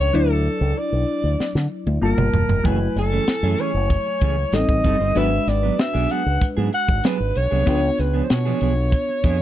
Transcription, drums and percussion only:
1.40 snare
1.56 snare
1.87 high tom
2.18 mid tom
2.34 floor tom
2.49 floor tom
2.65 kick, closed hi-hat
2.97 snare, closed hi-hat
3.27 snare, closed hi-hat
3.58 closed hi-hat
3.90 kick, closed hi-hat
4.21 kick, closed hi-hat
4.52 snare, closed hi-hat
4.69 kick
4.84 kick, closed hi-hat
5.16 closed hi-hat
5.48 snare, closed hi-hat
5.79 snare, closed hi-hat
5.95 snare
6.10 closed hi-hat
6.41 kick, closed hi-hat
6.73 closed hi-hat
6.89 kick
7.04 snare, closed hi-hat
7.36 closed hi-hat
7.67 kick, closed hi-hat
7.99 snare, closed hi-hat
8.30 snare, closed hi-hat
8.61 closed hi-hat
8.92 kick, closed hi-hat
9.24 kick, closed hi-hat

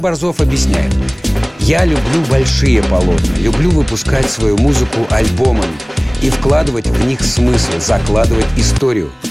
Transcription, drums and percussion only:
0.39 kick, closed hi-hat
0.49 snare
0.56 closed hi-hat, open hi-hat
0.74 snare, closed hi-hat
0.83 closed hi-hat
0.91 kick, closed hi-hat
1.00 snare
1.09 closed hi-hat
1.18 closed hi-hat
1.26 closed hi-hat
1.35 snare
1.43 snare, closed hi-hat
1.61 closed hi-hat
1.79 kick, closed hi-hat
1.87 snare
1.95 snare, closed hi-hat
2.05 snare, closed hi-hat
2.09 snare, closed hi-hat
2.13 snare, closed hi-hat
2.22 snare
2.31 kick, snare, closed hi-hat
2.40 snare
2.48 closed hi-hat
2.58 closed hi-hat
2.65 kick, closed hi-hat
2.75 snare
2.83 snare, closed hi-hat
3.01 snare, closed hi-hat
3.10 snare
3.18 kick, closed hi-hat
3.28 snare
3.35 closed hi-hat, open hi-hat
3.53 snare, closed hi-hat
3.62 closed hi-hat
3.70 kick, closed hi-hat
3.80 snare
3.88 closed hi-hat
3.97 closed hi-hat
4.05 closed hi-hat
4.14 snare
4.22 snare, closed hi-hat
4.40 closed hi-hat
4.57 kick, closed hi-hat
4.67 snare, closed hi-hat
4.75 snare, closed hi-hat
4.84 snare
4.92 snare, closed hi-hat
5.01 snare
5.10 kick, snare, closed hi-hat
5.19 snare, closed hi-hat
5.27 closed hi-hat
5.37 closed hi-hat
5.45 kick, closed hi-hat
5.55 snare
5.62 snare, closed hi-hat
5.80 snare, closed hi-hat
5.89 snare
5.97 kick, closed hi-hat
6.07 snare
6.15 closed hi-hat, open hi-hat
6.32 snare, closed hi-hat
6.42 closed hi-hat
6.50 kick, closed hi-hat
6.59 snare
6.66 closed hi-hat
6.76 closed hi-hat
6.84 closed hi-hat
6.93 snare
7.01 snare, closed hi-hat
7.19 closed hi-hat
7.37 kick, closed hi-hat
7.46 snare
7.53 snare, closed hi-hat
7.63 snare, closed hi-hat
7.67 snare, closed hi-hat
7.71 snare, closed hi-hat
7.80 snare
7.89 kick, snare, closed hi-hat
7.98 snare
8.06 closed hi-hat
8.16 closed hi-hat
8.24 kick, closed hi-hat
8.33 snare
8.41 snare, closed hi-hat
8.59 snare, closed hi-hat
8.68 snare

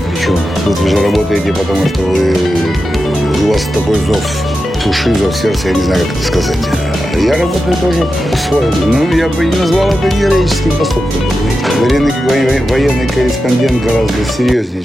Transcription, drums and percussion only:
0.15 closed hi-hat
0.36 closed hi-hat
0.55 snare, closed hi-hat
0.75 closed hi-hat
0.96 closed hi-hat
1.15 kick, closed hi-hat
1.35 closed hi-hat
1.55 snare, closed hi-hat
1.75 closed hi-hat
1.95 kick, snare, closed hi-hat
2.15 closed hi-hat
2.35 snare, closed hi-hat
2.55 snare, closed hi-hat
2.75 kick, closed hi-hat
2.94 kick, closed hi-hat
3.14 closed hi-hat
3.34 snare, closed hi-hat
3.54 kick, closed hi-hat
3.74 closed hi-hat
3.94 closed hi-hat
4.14 snare, closed hi-hat
4.34 closed hi-hat
4.55 closed hi-hat
4.74 kick, closed hi-hat
4.95 closed hi-hat
5.14 snare, closed hi-hat
5.35 closed hi-hat
5.54 kick, closed hi-hat
5.75 closed hi-hat
5.95 snare, closed hi-hat
6.14 closed hi-hat
6.34 kick, closed hi-hat
6.54 kick, closed hi-hat
6.73 closed hi-hat
6.94 snare, closed hi-hat
7.14 kick, closed hi-hat
7.33 closed hi-hat
7.53 snare, closed hi-hat
7.73 snare, closed hi-hat
7.93 closed hi-hat
8.13 closed hi-hat
8.33 kick, closed hi-hat
8.52 closed hi-hat
8.72 snare, closed hi-hat
8.92 closed hi-hat
9.12 kick, snare, closed hi-hat
9.32 closed hi-hat
9.52 snare, closed hi-hat
9.72 closed hi-hat
9.91 kick, closed hi-hat
10.11 kick, closed hi-hat
10.30 closed hi-hat
10.50 snare, closed hi-hat
10.71 closed hi-hat
10.90 kick, closed hi-hat
11.11 snare, closed hi-hat
11.30 snare, closed hi-hat
11.50 closed hi-hat
11.70 closed hi-hat
11.89 kick, closed hi-hat
12.10 closed hi-hat
12.29 snare, closed hi-hat
12.49 closed hi-hat
12.68 kick, snare, closed hi-hat
12.88 closed hi-hat
13.08 snare, closed hi-hat
13.28 closed hi-hat
13.49 snare, closed hi-hat
13.68 kick, closed hi-hat
13.88 closed hi-hat
14.08 snare, closed hi-hat
14.28 closed hi-hat
14.48 kick, snare, closed hi-hat

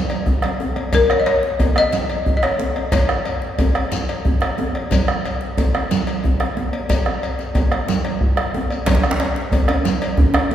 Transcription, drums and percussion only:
0.09 bombo rim, cowbell, djembe slap, high conga, shekere
0.26 bombo rim, bombo low, djembe bass
0.42 bombo rim, cowbell, djembe slap, low conga
0.60 high conga, djembe tone
0.76 bombo rim, cowbell, high conga
0.93 bombo low, cowbell, djembe slap, djembe bass, low conga, shekere
1.09 bombo rim, shekere
1.27 cowbell, shekere
1.43 djembe slap
1.59 bombo low, cowbell, djembe tone, high conga, djembe bass, shekere
1.76 bombo rim, cowbell
1.92 bombo rim, djembe slap, low conga, shekere
2.10 cowbell, shekere
2.26 bombo low, djembe bass
2.42 bombo rim, cowbell, djembe slap
2.59 djembe tone, high conga
2.76 bombo rim, cowbell, high conga
2.92 bombo low, cowbell, djembe slap, djembe bass, low conga, shekere
3.09 bombo rim, shekere
3.25 cowbell, shekere
3.42 djembe slap
3.58 bombo low, cowbell, djembe tone, high conga, djembe bass, shekere
3.75 bombo rim, cowbell
3.92 bombo rim, djembe slap, low conga, shekere
4.09 cowbell, shekere
4.25 bombo low, djembe bass
4.41 bombo rim, cowbell, djembe slap
4.58 djembe tone, high conga
4.75 bombo rim, cowbell, high conga
4.91 bombo low, cowbell, djembe slap, djembe bass, low conga, shekere
5.08 bombo rim, shekere
5.25 cowbell, shekere
5.41 djembe slap
5.58 bombo low, cowbell, djembe tone, high conga, djembe bass, shekere
5.75 bombo rim, cowbell
5.91 bombo rim, djembe slap, low conga, shekere
6.07 cowbell, shekere
6.24 bombo low, djembe bass
6.40 bombo rim, cowbell, djembe slap
6.57 djembe tone, high conga
6.73 cowbell, high conga
6.89 bombo rim, bombo low, cowbell, djembe slap, djembe bass, low conga, shekere
7.06 bombo rim, djembe slap, high conga
7.23 cowbell, shekere
7.39 djembe slap, shekere
7.55 bombo low, cowbell, djembe slap, djembe tone, high conga, djembe bass, shekere
7.72 bombo rim, cowbell, high conga
7.88 djembe slap, low conga, shekere
8.05 bombo rim, cowbell, djembe slap
8.21 bombo low
8.37 bombo rim, cowbell, djembe slap
8.54 djembe tone, high conga
8.70 bombo rim, cowbell, high conga, shekere
8.86 bombo low, cowbell, djembe slap, low conga, djembe bass, shekere
8.95 djembe slap
9.04 bombo rim, shekere
9.11 djembe slap
9.20 cowbell, djembe slap, shekere
9.36 djembe slap
9.52 bombo low, cowbell, high conga, djembe tone, djembe bass, shekere
9.68 bombo rim, cowbell, djembe tone
9.85 bombo rim, djembe slap, low conga, shekere
10.02 cowbell, shekere
10.18 bombo low, djembe bass
10.34 bombo rim, cowbell, djembe slap, djembe tone
10.51 djembe tone, high conga

